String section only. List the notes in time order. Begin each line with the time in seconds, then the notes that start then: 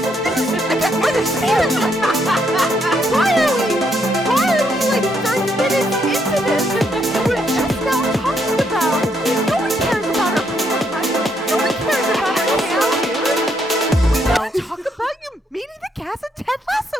Already playing: C3 E3 A3 E4 A4
3.26 G3 F4 G4
5.03 B2 D3 D4
6.81 C3 E3 A3 E4 A4
8.59 D4
10.36 G3 F4 G4
12.14 B2 D3 D4
13.92 C3 E3 A3 E4 A4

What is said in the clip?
This is. I can't understand. Why are we? Why are we like 30 minutes into this and we're just now talking about The real no one cares about our pool of money. No one cares about our town. do. We want to talk about you meeting the cast of Ted Lasso.